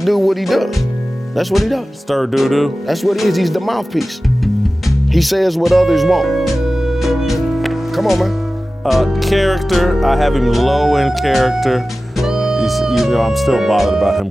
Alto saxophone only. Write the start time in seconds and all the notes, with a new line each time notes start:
5.72 C#5
6.55 B4
7.37 E4
7.91 E4
8.96 G4
9.79 A#4
10.60 F#5
11.15 F#5
12.23 D#5
13.03 C#5
13.85 D#5